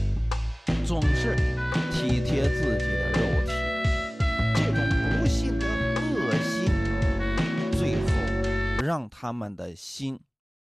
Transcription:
Already playing: upright bass G1
0.16 upright bass A1
0.31 ride, darbuka tek
0.67 upright bass A1, snare, ride
1.02 upright bass B1, analog synth pad A3 F#4 B4 D5, muted trumpet D5, kick, ride
1.21 ride
1.38 kick, ride
1.57 muted trumpet B4
1.72 snare, ride, darbuka tek
1.94 snare
2.09 upright bass B1, ride
2.29 snare
2.44 muted trumpet D5, kick, ride
2.63 ride
2.79 muted trumpet D5, ride
3.14 snare, ride, darbuka tek
3.33 kick
3.49 muted trumpet E5, ride
3.84 analog synth pad C#4 E4 C#5, kick, open hi-hat
4.20 muted trumpet E5, kick, ride
4.39 upright bass A1
4.55 snare, ride, darbuka tek
4.74 muted trumpet G5, snare
4.91 upright bass A1, kick, ride
5.11 snare
5.26 kick, ride
5.61 muted trumpet C#5, ride
5.80 upright bass B1
5.96 ride, darbuka tek
6.15 muted trumpet C#5
6.31 snare, ride
6.66 upright bass F#1, analog synth pad F#4, muted trumpet A4, kick, ride
6.85 ride
7.02 kick, ride
7.19 muted trumpet F#4
7.38 snare, ride, darbuka tek
7.58 snare
7.73 upright bass F#1, ride
7.93 snare
8.07 muted trumpet A4, kick, ride
8.28 ride
8.43 muted trumpet A4, ride

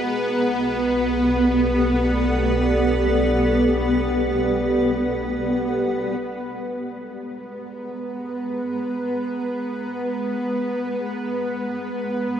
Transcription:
Already playing: synth drone B3 B4, ambient pad F#5
0.03 synth drone B1, ambient pad B3
0.42 ambient pad G4
0.69 ambient pad A4 D5
6.18 ambient pad G#3, synth drone B3 B4
6.45 ambient pad A#5
6.50 ambient pad G#4
6.63 ambient pad B4
12.36 ambient pad F#4

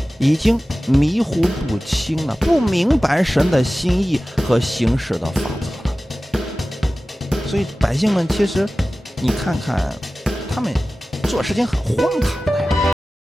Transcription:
0.10 closed hi-hat
0.21 closed hi-hat, high conga
0.34 closed hi-hat
0.45 kick, closed hi-hat, tambourine, muted conga
0.58 closed hi-hat, muted conga
0.70 closed hi-hat, high conga, low conga
0.83 closed hi-hat
0.94 kick, closed hi-hat, muted conga, low conga
1.07 closed hi-hat, muted conga
1.20 closed hi-hat
1.32 closed hi-hat, high conga
1.43 kick, snare, tambourine
1.56 closed hi-hat, high conga
1.69 closed hi-hat, high conga, low conga
1.81 closed hi-hat
1.93 kick, closed hi-hat, muted conga
2.06 closed hi-hat, muted conga
2.17 closed hi-hat, high conga
2.31 closed hi-hat
2.41 kick, snare, tambourine, muted conga
2.55 closed hi-hat, muted conga
2.67 closed hi-hat, high conga, low conga
2.79 closed hi-hat
2.91 kick, closed hi-hat, muted conga, low conga
3.04 closed hi-hat, muted conga
3.17 closed hi-hat
3.29 closed hi-hat, high conga
3.40 kick, snare, tambourine, muted conga
3.52 closed hi-hat, muted conga, high conga
3.65 open hi-hat, high conga, low conga
3.77 closed hi-hat
3.89 kick, closed hi-hat, muted conga
4.02 closed hi-hat, muted conga
4.14 closed hi-hat, high conga
4.27 closed hi-hat
4.38 kick, snare, tambourine, muted conga, high conga
4.51 closed hi-hat, muted conga
4.63 open hi-hat, high conga, low conga
4.76 closed hi-hat
4.87 kick, closed hi-hat, low conga
5.00 closed hi-hat, muted conga
5.13 closed hi-hat
5.24 closed hi-hat, high conga
5.36 kick, snare, tambourine, muted conga
5.48 closed hi-hat, muted conga, high conga
5.61 open hi-hat, high conga, low conga
5.74 closed hi-hat
5.85 kick, closed hi-hat, muted conga
5.98 closed hi-hat
6.10 closed hi-hat, high conga
6.22 closed hi-hat
6.34 kick, snare, tambourine, muted conga
6.47 closed hi-hat, muted conga
6.59 closed hi-hat, high conga, low conga
6.71 closed hi-hat
6.83 kick, closed hi-hat, muted conga, low conga
6.96 closed hi-hat, muted conga
7.09 closed hi-hat
7.21 closed hi-hat, high conga
7.32 kick, snare, tambourine
7.44 closed hi-hat, high conga
7.56 open hi-hat, high conga, low conga
7.69 closed hi-hat
7.81 kick, closed hi-hat
7.94 closed hi-hat, muted conga
8.06 snare, closed hi-hat, high conga
8.19 closed hi-hat
8.30 kick, snare, tambourine
8.43 closed hi-hat, muted conga
8.55 closed hi-hat, high conga, low conga
8.67 closed hi-hat
8.79 kick, closed hi-hat, muted conga, low conga
8.93 closed hi-hat, muted conga
9.05 closed hi-hat
9.17 closed hi-hat, high conga
9.28 kick, snare, tambourine, muted conga
9.40 closed hi-hat, muted conga, high conga
9.53 open hi-hat, high conga, low conga
9.66 closed hi-hat
9.78 kick, closed hi-hat, muted conga
9.91 closed hi-hat, muted conga
10.02 closed hi-hat, high conga
10.15 closed hi-hat
10.26 kick, snare, tambourine
10.39 closed hi-hat, muted conga
10.51 closed hi-hat, high conga, low conga
10.64 closed hi-hat
10.75 kick, closed hi-hat, muted conga, low conga
10.88 closed hi-hat, muted conga
11.01 closed hi-hat
11.13 closed hi-hat, high conga
11.24 kick, snare, tambourine
11.36 closed hi-hat, high conga
11.49 open hi-hat, high conga, low conga
11.61 closed hi-hat
11.73 kick, closed hi-hat
11.86 closed hi-hat, muted conga
11.98 grand piano B4, closed hi-hat, high conga
12.11 closed hi-hat
12.22 kick, snare, tambourine
12.46 grand piano D5, mid tom, high conga, low conga
12.60 floor tom
12.70 fingered electric bass E2, tonewheel organ E3 B3 D4 G4, string section B4 B5, muted clean electric guitar stroke, kick, crash, low conga
12.83 fingered electric bass E2, clean electric guitar D4 G4 B4, closed hi-hat, muted conga

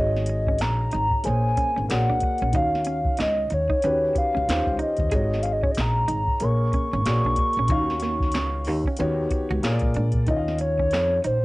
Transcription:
Already playing: upright bass G#1, upright piano G#3 D#4 F#4, soft synth lead D#5
0.00 upright piano C#5
0.16 snare
0.26 muted clean electric guitar stroke, closed hi-hat
0.47 clean electric guitar C#4, kick
0.58 upright bass A#1, soft synth lead A#5, snare, closed hi-hat
0.63 clap
0.92 upright bass G#1, clean electric guitar D#4, closed hi-hat
1.11 kick
1.24 upright bass A#1, upright piano A#3 G#4 C5 C#5, soft synth lead G#5, muted clean electric guitar stroke, closed hi-hat
1.57 clean electric guitar C#4, kick, closed hi-hat
1.76 upright bass G#1, clean electric guitar C#4
1.89 upright bass A#1, upright piano A#3 F#4 G#4 C#5 D5, soft synth lead F#5, snare, clap, closed hi-hat
2.10 upright bass C#2, clean electric guitar D4
2.20 muted clean electric guitar stroke, kick, closed hi-hat
2.38 upright bass A#1, closed hi-hat
2.42 clean electric guitar C#4
2.52 upright bass D#2, upright piano D#3 C#4 F#4 F5, clean electric guitar D#4, kick, closed hi-hat
2.57 soft synth lead F5
2.75 snare
2.85 clean electric guitar C#4, closed hi-hat
3.05 kick
3.17 upright bass C#2, clean electric guitar D#4, snare, closed hi-hat
3.21 soft synth lead D#5, clap
3.50 upright bass D#2, soft synth lead C#5, muted clean electric guitar stroke, closed hi-hat
3.69 clean electric guitar D#4, kick
3.82 upright bass D#2, upright piano D#3 C#4 F#4 G4 B4, clean electric guitar C#4, closed hi-hat
4.15 soft synth lead F5, muted clean electric guitar stroke, kick, closed hi-hat
4.35 upright bass C#2, clean electric guitar C#4
4.48 upright bass D#2, upright piano D#3 C#4 F4 G4 C5, snare, clap, closed hi-hat
4.67 upright bass C#2, kick
4.79 clean electric guitar D#4, soft synth lead D#5, closed hi-hat
4.97 upright bass D#2, kick, closed hi-hat
5.11 upright bass G#1, upright piano G#3 D#4 F#4 C#5, clean electric guitar G#4, kick, closed hi-hat
5.34 snare
5.43 soft synth lead F5, muted clean electric guitar stroke, closed hi-hat
5.53 soft synth lead D#5
5.63 clean electric guitar C#4, soft synth lead C#5, kick
5.71 soft synth lead D#5, closed hi-hat
5.77 upright bass A#1, soft synth lead A#5, snare, clap
6.08 upright bass G#1, clean electric guitar D#4, closed hi-hat
6.27 kick
6.40 upright bass A#1, upright piano A#3 G#4 A#4 C#5, soft synth lead C#6, muted clean electric guitar stroke, closed hi-hat
6.73 clean electric guitar C#4, kick, closed hi-hat
6.93 upright bass G#1, clean electric guitar C#4
7.06 upright bass A#1, upright piano A#3 F#4 G#4 C#5 D5, snare, clap, closed hi-hat
7.25 upright bass B1, clean electric guitar D4
7.36 muted clean electric guitar stroke, kick, closed hi-hat
7.53 upright bass A#1, closed hi-hat
7.59 clean electric guitar C#4
7.68 upright bass D#2, upright piano D#3 C#4 F4 F5, clean electric guitar D#4, kick, closed hi-hat
7.77 upright piano F#4
7.90 snare
8.00 clean electric guitar A#3, snare, closed hi-hat
8.20 kick, snare
8.32 upright bass C#2, snare, closed hi-hat
8.36 clean electric guitar C#4, clap
8.65 upright bass D#2, muted clean electric guitar stroke, open hi-hat
8.84 clean electric guitar C#4, kick
8.97 upright bass D#2, upright piano D#3 B3 F#4 G4, clean electric guitar C#4, closed hi-hat
9.01 upright piano C#5
9.31 muted clean electric guitar stroke, kick, closed hi-hat
9.51 upright bass C#2, clean electric guitar F#4
9.63 upright bass A#1, upright piano A#3 F4 G#4 C#5, snare, clap, closed hi-hat
9.71 upright piano D5
9.79 upright bass A#1, kick, closed hi-hat
9.94 upright bass A#2, clean electric guitar D4, closed hi-hat
10.12 kick, closed hi-hat
10.26 upright bass D#2, upright piano D#3 C#4 F4, clean electric guitar D#4, soft synth lead D#5, kick, closed hi-hat
10.30 upright piano D#5
10.37 upright piano F5
10.48 snare
10.58 soft synth lead C#5, muted clean electric guitar stroke, closed hi-hat
10.79 clean electric guitar C#4, kick
10.91 upright bass F2, snare, closed hi-hat
10.95 clap
11.24 upright bass A#1, clean electric guitar D#4, soft synth lead C5, closed hi-hat

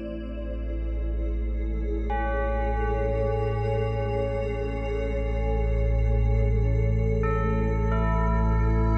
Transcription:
Already playing: synth drone A1 A2, singing bowl A3, ambient pad E4 G#4
0.07 ambient pad A4
1.13 ambient pad C#5
2.10 tubular bells C#4
6.94 ambient pad E4
7.23 tubular bells A4
7.92 tubular bells E4
8.50 ambient pad C5

